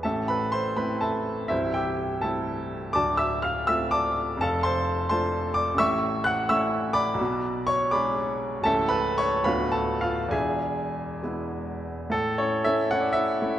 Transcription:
<<
  \new Staff \with { instrumentName = "Grand piano" } { \time 6/8 \key a \minor \tempo 4. = 82 <a' e'' a''>8 <b' b''>8 <c'' c'''>8 <b' b''>8 <a' e'' a''>4 | <e' c'' e''>8 <g' e'' g''>4 <a' e'' a''>4. | <d'' a'' d'''>8 <e'' e'''>8 <f'' f'''>8 <e'' e'''>8 <d'' a'' d'''>4 | <a' f'' a''>8 <c'' a'' c'''>4 <c'' a'' c'''>4 <d'' d'''>8 |
\key a \major <e'' cis''' e'''>4 <fis'' fis'''>8 <e'' cis''' e'''>4 <d'' b'' d'''>8~ | <d'' b'' d'''>4 <cis'' cis'''>8 <d'' b'' d'''>8 r4 | <a' e'' a''>8 <b' b''>8 <cis'' cis'''>8 <b' f'' b''>8 <a' a''>8 <f' f''>8 | <gis' e'' gis''>4. r4. |
a'8 cis''8 e''8 fis''16 d''16 e''4 | }
  \new Staff \with { instrumentName = "Grand piano" } { \time 6/8 \key a \minor <a,, a,>4. <a c' e'>4. | <c,, c,>4. <a c' e'>4. | <d,, d,>4. <a c' f'>4. | <f,, f,>4. <a d' f'>4. |
\key a \major <a,, a,>4. <a cis' e'>4. | <b,, b,>4. <gis d' gis'>4. | <cis,, cis, a cis' e'>4. <d,, d, a b f'>4. | <e,, e,>4. <gis b e'>4. |
a,8 <cis' e'>8 <a cis' e'>8 <a cis' e'>8 <cis' e'>8 <a cis' e'>8 | }
>>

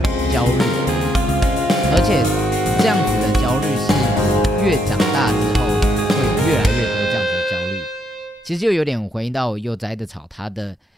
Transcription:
<<
  \new Staff \with { instrumentName = "Alto saxophone" } { \time 4/4 \key aes \mixolydian \tempo 4 = 109 r4 bes'8 aes'8 f'2 | ges'2. r4 | r4 bes'8 aes'8 aes'8. aes'8. bes'8 | c''2. r4 | }
  \new Staff \with { instrumentName = "Tine electric piano" } { \time 4/4 \key aes \mixolydian << { r1 | r2. aes''16 f''8. | r1 | r1 | } \\ { <c' f' aes' c''>2.~ <c' f' aes' c''>8 <ees' ges' aes' c''>8~ | <ees' ges' aes' c''>2.~ <ees' ges' aes' c''>8 <ees' ges' aes' c''>8~ | <ees' ges' aes' c''>2.~ <ees' ges' aes' c''>8 r8 | r1 | } >> }
  \new Staff \with { instrumentName = "Tine electric piano" } { \clef bass \time 4/4 \key aes \mixolydian des4. r2 aes,8~ | aes,4 r2 r8 aes,8~ | aes,4 r2. | r1 | }
  \new Staff \with { instrumentName = "Clean electric guitar" } { \time 4/4 \key aes \mixolydian aes8 c'8 f'8 c'8 f'8 aes8 c'8 ees8 | ees8 c'8 ges'8 c'8 ges'8 aes8 c'8 aes8 | ees8 c'8 ges'8 c'8 ges'8 aes8 c'8 aes8 | r1 | }
  \new Staff \with { instrumentName = "String machine" } { \time 4/4 \key aes \mixolydian << { <des f'>2.~ <des f'>8 <ees ges'>8~ | <ees ges'>1~ | <ees ges'>1 | r1 | } \\ { <aes c'>1~ | <aes c'>1~ | <aes c'>1 | r1 | } >> }
  \new Staff \with { instrumentName = "Picked electric bass" } { \clef bass \time 4/4 \key aes \mixolydian des,8. c,16 r8 ees,8 r16 des,16 des8 r16 des,16 aes,,16 ges,,16 | aes,,8. bes,,16 r8 aes,,8 r16 aes,,16 aes,8 aes,,8 ges,,8 | aes,,8. ges,,16 r8 bes,,8 r16 aes,,16 aes,8 r16 aes,,16 f,,16 ges,,16 | r1 | }
  \new DrumStaff \with { instrumentName = "Drums" } \drummode { \time 4/4 <cymc bd>16 hh16 hh16 hh16 sn16 hh16 hh16 hh16 <hh bd>16 hh16 <hh bd>16 hh16 sn16 hh16 <hho bd>16 hh16 | hh16 hh16 hh16 hh16 sn16 hh16 hh16 hh16 <hh bd>16 hh16 hh16 hh16 sn16 hh16 hho16 hh16 | <hh bd>16 hh16 hh16 hh16 sn16 hh16 hh16 hh16 <hh bd>16 hh16 <hh bd>16 hh16 sn16 hh16 hho16 hh16 | <cymc bd>4 r4 r4 r4 | }
>>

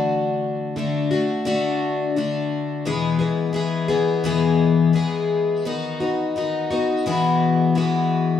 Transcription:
\new Staff \with { instrumentName = "Twelve-string acoustic guitar" } { \time 4/4 \key e \mixolydian \tempo 4 = 86 <d a d' fis'>4 <d a d' fis'>8 <a d' fis'>8 <d a d' fis'>4 <d a d' fis'>4 | <e, b, e gis b gis'>8 <e gis b gis'>8 <e gis b gis'>8 <e gis b gis'>8 <e, b, e gis b gis'>4 <e gis b gis'>4 | <dis b dis' fis'>8 <b dis' fis'>8 <dis b dis' fis'>8 <b dis' fis'>8 <e, b, e gis b fis'>4 <e gis b fis'>4 | }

